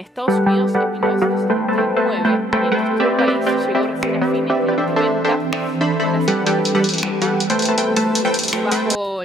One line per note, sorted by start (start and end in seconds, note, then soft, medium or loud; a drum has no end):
0.28 1.58 G3 medium
0.28 0.44 G3 medium
0.28 1.58 B3 medium
0.28 1.58 F#4 medium
0.28 0.44 G4 medium
0.28 1.58 A4 medium
0.28 0.44 A4 medium
0.28 0.44 B4 medium
0.28 0.44 F#5 medium
0.46 0.72 G3 medium
0.46 0.72 G4 medium
0.46 0.72 A4 medium
0.46 0.72 B4 medium
0.46 0.72 G5 loud
0.75 0.84 G3 medium
0.75 0.84 G4 medium
0.75 0.84 A4 medium
0.75 0.84 B4 medium
0.75 0.84 F#5 loud
1.03 1.19 G3 medium
1.03 1.19 G4 medium
1.03 1.19 A4 medium
1.03 1.19 B4 medium
1.03 1.19 F#5 medium
1.03 finger snap medium
1.21 1.47 G3 medium
1.21 1.47 G4 medium
1.21 1.47 A4 medium
1.21 1.47 B4 medium
1.21 1.47 F#5 loud
1.50 1.66 A3 medium
1.50 1.66 A4 medium
1.50 1.66 B4 medium
1.50 1.66 C5 medium
1.50 1.66 G5 loud
1.59 3.08 A3 medium
1.59 3.08 C4 medium
1.59 3.08 G4 medium
1.59 4.75 B4 medium
1.68 1.76 A3 medium
1.68 1.76 A4 medium
1.68 1.76 B4 medium
1.68 1.76 C5 medium
1.68 1.76 A5 medium
1.78 1.94 A3 medium
1.78 1.94 A4 medium
1.78 1.94 B4 medium
1.78 1.94 C5 medium
1.78 1.94 G5 medium
1.96 2.22 A3 loud
1.96 2.22 A4 medium
1.96 2.22 B4 medium
1.96 2.22 C5 medium
1.96 2.22 A5 loud
2.25 2.34 A3 medium
2.25 2.34 A4 medium
2.25 2.34 B4 medium
2.25 2.34 C5 medium
2.25 2.34 G5 loud
2.53 2.69 A3 medium
2.53 2.69 A4 medium
2.53 2.69 B4 medium
2.53 2.69 C5 medium
2.53 2.69 G5 medium
2.53 finger snap loud
2.72 2.98 A3 medium
2.72 2.98 A4 medium
2.72 2.98 B4 medium
2.72 2.98 C5 medium
2.72 2.98 G5 loud
3.00 3.16 C4 medium
3.00 3.16 G4 medium
3.00 3.16 B4 medium
3.00 3.16 D5 medium
3.00 3.16 E5 medium
3.09 4.76 E3 medium
3.09 6.25 C4 medium
3.09 4.76 D4 medium
3.18 3.26 C4 medium
3.18 3.26 G4 medium
3.18 3.26 B4 medium
3.18 3.26 D5 medium
3.18 3.26 G5 medium
3.28 3.44 C4 medium
3.28 3.44 G4 medium
3.28 3.44 B4 medium
3.28 3.44 D5 medium
3.28 3.44 E5 medium
3.46 3.72 C4 loud
3.46 3.72 G4 medium
3.46 3.72 B4 medium
3.46 3.72 D5 medium
3.46 3.72 G5 loud
3.75 3.84 C4 medium
3.75 3.84 G4 medium
3.75 3.84 B4 medium
3.75 3.84 D5 medium
3.75 3.84 E5 loud
4.03 4.19 C4 medium
4.03 4.19 G4 medium
4.03 4.19 B4 medium
4.03 4.19 D5 medium
4.03 4.19 E5 medium
4.03 finger snap medium
4.21 4.47 C4 medium
4.21 4.47 G4 medium
4.21 4.47 B4 medium
4.21 4.47 D5 medium
4.21 4.47 E5 loud
4.50 4.66 C4 medium
4.50 4.66 G4 medium
4.50 4.66 B4 medium
4.50 4.66 D5 medium
4.50 4.66 E5 loud
4.68 4.76 C4 medium
4.68 4.76 G4 medium
4.68 4.76 B4 medium
4.68 4.76 D5 medium
4.68 4.76 G5 medium
4.78 6.26 E3 medium
4.78 4.94 D4 medium
4.78 6.26 D4 medium
4.78 6.26 G4 medium
4.78 4.94 A4 medium
4.78 4.94 C5 medium
4.78 4.94 E5 medium
4.78 4.94 G5 medium
4.96 5.22 D4 medium
4.96 5.22 A4 medium
4.96 5.22 C5 medium
4.96 5.22 E5 medium
4.96 5.22 A5 loud
5.25 5.34 D4 medium
5.25 5.34 A4 medium
5.25 5.34 C5 medium
5.25 5.34 E5 medium
5.25 5.34 G5 loud
5.53 5.69 D4 medium
5.53 5.69 A4 medium
5.53 5.69 C5 medium
5.53 5.69 E5 medium
5.53 5.69 G5 medium
5.53 finger snap medium
5.81 5.97 D4 medium
5.81 5.97 A4 medium
5.81 5.97 C5 medium
5.81 5.97 E5 medium
5.81 5.97 B5 medium
6.00 6.26 D4 medium
6.00 6.26 A4 medium
6.00 6.26 C5 medium
6.00 6.26 E5 medium
6.00 6.26 B5 medium
6.28 6.44 G3 medium
6.28 7.58 G3 medium
6.28 7.58 B3 medium
6.28 7.58 F#4 medium
6.28 6.44 G4 medium
6.28 6.44 A4 medium
6.28 7.58 A4 medium
6.28 6.44 B4 medium
6.28 6.44 F#5 medium
6.28 closed hi-hat medium
6.46 6.72 G3 loud
6.46 6.72 G4 medium
6.46 6.72 A4 medium
6.46 6.72 B4 medium
6.46 6.72 G5 loud
6.46 closed hi-hat medium
6.65 closed hi-hat medium
6.75 6.84 G3 medium
6.75 6.84 G4 medium
6.75 6.84 A4 medium
6.75 6.84 B4 medium
6.75 6.84 F#5 loud
6.84 closed hi-hat soft
6.89 closed hi-hat medium
6.94 closed hi-hat soft
6.98 closed hi-hat medium
7.03 7.19 G3 medium
7.03 7.19 G4 medium
7.03 7.19 A4 medium
7.03 7.19 B4 medium
7.03 7.19 F#5 medium
7.03 finger snap medium
7.03 closed hi-hat medium
7.22 7.48 G3 medium
7.22 7.48 G4 medium
7.22 7.48 A4 medium
7.22 7.47 B4 medium
7.22 7.48 F#5 loud
7.22 closed hi-hat medium
7.40 closed hi-hat medium
7.50 7.66 A3 medium
7.50 7.66 A4 medium
7.50 7.66 B4 medium
7.50 7.66 C5 medium
7.50 7.66 G5 loud
7.50 closed hi-hat medium
7.59 8.95 A3 medium
7.59 8.95 C4 medium
7.59 8.95 G4 medium
7.59 8.95 B4 medium
7.59 closed hi-hat soft
7.62 closed hi-hat medium
7.65 7.76 A3 medium
7.65 7.76 A4 medium
7.65 7.76 B4 medium
7.65 7.76 C5 medium
7.65 7.76 A5 medium
7.65 closed hi-hat medium
7.78 7.94 A3 medium
7.78 7.94 A4 medium
7.78 7.94 B4 medium
7.78 7.94 C5 medium
7.78 7.94 G5 medium
7.78 closed hi-hat medium
7.96 8.22 A3 medium
7.96 8.22 A4 medium
7.96 8.22 B4 medium
7.96 8.23 C5 medium
7.96 8.22 A5 loud
7.96 closed hi-hat medium
8.15 closed hi-hat medium
8.25 8.34 A3 medium
8.25 8.34 A4 medium
8.25 8.34 B4 medium
8.25 8.34 C5 medium
8.25 8.34 G5 loud
8.34 closed hi-hat soft
8.39 closed hi-hat medium
8.44 closed hi-hat soft
8.48 closed hi-hat medium
8.53 8.69 A3 medium
8.53 8.69 A4 medium
8.53 8.69 B4 medium
8.53 8.69 C5 medium
8.53 8.69 G5 medium
8.53 finger snap medium
8.72 8.95 A3 medium
8.72 8.95 A4 medium
8.72 8.95 B4 medium
8.72 8.95 C5 medium
8.72 8.95 G5 loud
8.72 closed hi-hat medium
8.90 closed hi-hat medium